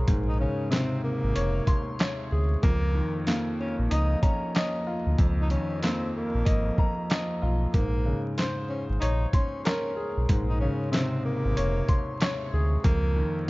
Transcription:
Already playing: grand piano G#4 A#4 C5 C#5 C6
0.08 sub bass A#1, grand piano G#2, kick, closed hi-hat
0.29 tenor saxophone D#4
0.39 grand piano C#3, tenor saxophone C#4
0.71 grand piano C3, tenor saxophone C4, snare, clap, closed hi-hat
1.04 tenor saxophone A#3
1.23 sub bass G#1
1.35 sub bass F1, grand piano C#5, closed hi-hat
1.67 grand piano C6, kick, closed hi-hat
1.99 grand piano C#5, snare, clap, closed hi-hat
2.32 sub bass D2, grand piano G#4
2.63 sub bass C#2, grand piano F2, tenor saxophone A#3, kick, closed hi-hat
2.95 grand piano D#3
3.27 grand piano A#3, snare, clap, closed hi-hat
3.60 tenor saxophone C#4
3.79 sub bass A#1
3.90 sub bass C#2, tenor saxophone D#4, grand piano D#5, closed hi-hat
4.21 tenor saxophone C#4, grand piano A#5, kick, closed hi-hat
4.55 tenor saxophone C#4, grand piano D#5, snare, clap, closed hi-hat
4.87 grand piano F4
5.06 sub bass D2
5.18 sub bass C#2, grand piano F2, kick, closed hi-hat
5.42 tenor saxophone D#4
5.50 grand piano D#3, tenor saxophone C#4, closed hi-hat
5.82 grand piano A#3, tenor saxophone C4, snare, clap, closed hi-hat
6.16 tenor saxophone A#3
6.34 sub bass A#1
6.45 sub bass G#1, grand piano D#5, kick, closed hi-hat
6.78 grand piano A#5, kick
7.10 grand piano D#5, snare, clap, closed hi-hat
7.42 sub bass B1, grand piano F4
7.74 sub bass A#1, grand piano G#2, tenor saxophone A#3, kick, closed hi-hat
8.06 grand piano C#3
8.38 grand piano C5, snare, clap, closed hi-hat
8.69 tenor saxophone C#4
8.89 sub bass G#1
9.00 sub bass A#1, tenor saxophone D#4, grand piano C#5, closed hi-hat
9.33 tenor saxophone C#4, grand piano C6, kick, closed hi-hat
9.64 tenor saxophone C#4, grand piano A#4, snare, clap, closed hi-hat
9.96 grand piano G#4
10.17 sub bass B1
10.29 sub bass A#1, grand piano G#2, kick, closed hi-hat
10.49 tenor saxophone D#4
10.60 grand piano C#3, tenor saxophone C#4
10.92 grand piano C3, tenor saxophone C4, snare, clap, closed hi-hat
11.25 tenor saxophone A#3
11.45 sub bass G#1
11.57 sub bass F1, grand piano C#5, closed hi-hat
11.88 grand piano C6, kick, closed hi-hat
12.21 grand piano C#5, snare, clap, closed hi-hat
12.53 sub bass D2, grand piano G#4
12.84 sub bass C#2, grand piano F2, tenor saxophone A#3, kick, closed hi-hat
13.16 grand piano D#3

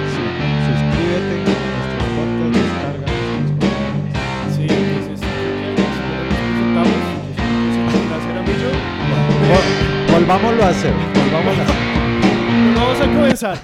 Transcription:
Already playing: picked electric bass G1, overdriven electric guitar G2 D3 G3
0.11 picked electric bass F1, overdriven electric guitar F2 C3 F3
0.39 picked electric bass D2, overdriven electric guitar D3 A3 D4
0.92 picked electric bass G1, overdriven electric guitar G2 D3 G3, kick, open hi-hat
1.46 picked electric bass C2, overdriven electric guitar C3 G3 C4, snare, open hi-hat
2.00 picked electric bass A#1, overdriven electric guitar A#2 F3 A#3, kick, open hi-hat
2.53 picked electric bass F2, overdriven electric guitar F3 C4 F4, snare, open hi-hat
2.81 picked electric bass G1, overdriven electric guitar G2 D3
3.07 picked electric bass A#1, overdriven electric guitar A#2 F3 A#3, kick, open hi-hat
3.34 picked electric bass G1, overdriven electric guitar G2 D3
3.61 picked electric bass C#2, overdriven electric guitar C#3 G#3 C#4, snare, open hi-hat
3.88 picked electric bass G1, overdriven electric guitar G2 D3
4.14 picked electric bass C2, overdriven electric guitar C3 G3 C4, kick, open hi-hat
4.42 picked electric bass G1, overdriven electric guitar G2 D3
4.68 picked electric bass G1, overdriven electric guitar G2 D3 G3, snare, open hi-hat
4.95 picked electric bass G1, overdriven electric guitar G2 D3
5.22 picked electric bass G1, overdriven electric guitar G2 D3 G3, kick, open hi-hat
5.76 picked electric bass C2, overdriven electric guitar C3 G3 C4, snare, open hi-hat
6.30 picked electric bass A#1, overdriven electric guitar A#2 F3 A#3, kick, open hi-hat
6.84 picked electric bass F2, overdriven electric guitar F3 C4 F4, snare, open hi-hat
7.11 picked electric bass G1, overdriven electric guitar G2 D3
7.38 picked electric bass A#1, overdriven electric guitar A#2 F3 A#3, kick, open hi-hat
7.93 snare, open hi-hat
8.46 picked electric bass G1, overdriven electric guitar G2 D3 G3, kick, open hi-hat
8.72 picked electric bass F1, overdriven electric guitar F2 C3 F3, kick
8.99 picked electric bass D2, overdriven electric guitar D3 A3 D4, kick
9.14 mid tom
9.29 snare
9.42 snare
9.53 picked electric bass G1, overdriven electric guitar G2 D3 G3, kick, crash
9.81 picked electric bass G1, kick
10.08 picked electric bass G1, snare, crash
10.34 picked electric bass G1, overdriven electric guitar G2 D3 G3
10.61 picked electric bass G1, kick, crash
10.88 picked electric bass E2, kick
11.14 picked electric bass G1, overdriven electric guitar G2 D3 G3, snare, crash
11.42 picked electric bass G1
11.68 picked electric bass A#1, overdriven electric guitar A#2 F3, kick, crash
11.72 overdriven electric guitar A#3
11.95 picked electric bass A#1, kick
12.22 picked electric bass A#1, snare, crash
12.48 picked electric bass A#2, overdriven electric guitar A#2 F3 A#3
12.76 picked electric bass A#1, kick, crash
13.03 picked electric bass F1, kick
13.29 overdriven electric guitar A#2

